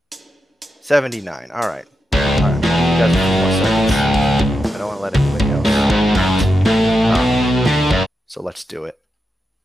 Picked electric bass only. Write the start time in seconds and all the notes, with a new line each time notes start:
2.13 C#1
2.38 C#1
2.64 E1
3.14 F#1
3.64 A1
3.89 C#1
4.39 C#1
5.15 C#1
5.39 C#1
5.65 C#1
5.90 G#1
6.15 F#1
6.40 F#1
6.65 A1
7.15 B1
7.66 D2
7.91 F#1